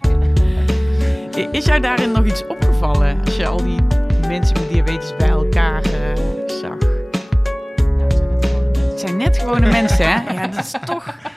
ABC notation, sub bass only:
X:1
M:4/4
L:1/16
Q:"Swing 16ths" 1/4=93
K:F#m
V:1 name="Sub bass" clef=bass
D,,3 C,,4 z8 z | =G,,,3 F,,,4 z8 z | F,,,3 E,,,4 z8 z | C,,3 B,,,4 z8 z |]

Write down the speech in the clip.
Ja. Is jou daarin nog iets opgevallen als je al die mensen met diabetes bij elkaar uh, zag? Nou, het zijn net gewone mensen. Het zijn net gewone mensen, hè? Ja, dat is toch,